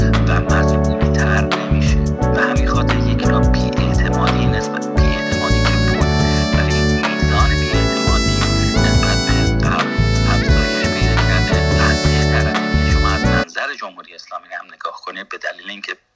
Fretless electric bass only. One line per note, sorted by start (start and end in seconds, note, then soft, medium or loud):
0.00 0.39 A1 medium
0.49 0.90 D2 medium
1.02 1.42 D2 medium
1.71 2.11 D2 medium
2.21 2.32 B1 medium
2.74 3.14 A1 medium
3.25 3.66 B1 medium
3.78 4.48 B1 medium
4.46 4.56 F#1 medium
4.97 5.08 D2 medium
5.50 5.90 A1 medium
6.00 6.42 D2 medium
6.53 6.94 D2 loud
7.22 7.63 D2 medium
7.73 7.84 A1 medium
8.26 8.66 G1 medium
8.76 9.17 A1 medium
9.29 9.70 A1 medium
9.98 10.39 A1 medium
10.49 10.60 D2 medium
11.01 11.42 A1 medium
11.52 11.93 D2 medium
12.05 12.45 D2 loud
12.74 13.14 D2 medium
13.24 13.35 B1 medium